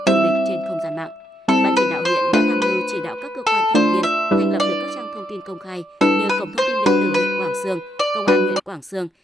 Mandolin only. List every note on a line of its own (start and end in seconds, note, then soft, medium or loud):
0.07 1.44 E5 loud
1.49 1.76 A4 medium
1.77 2.03 B4 medium
2.05 2.31 C5 medium
2.33 2.60 B4 loud
2.62 3.46 B4 medium
3.47 3.73 A4 medium
3.75 4.03 C5 medium
4.03 4.59 E5 loud
4.60 5.97 D5 loud
6.01 6.27 A4 medium
6.29 6.37 B4 medium
6.58 6.86 C5 medium
6.86 7.12 B4 medium
7.14 7.99 B4 medium
7.99 8.27 D5 medium
8.28 8.56 B4 medium
8.56 8.60 D5 medium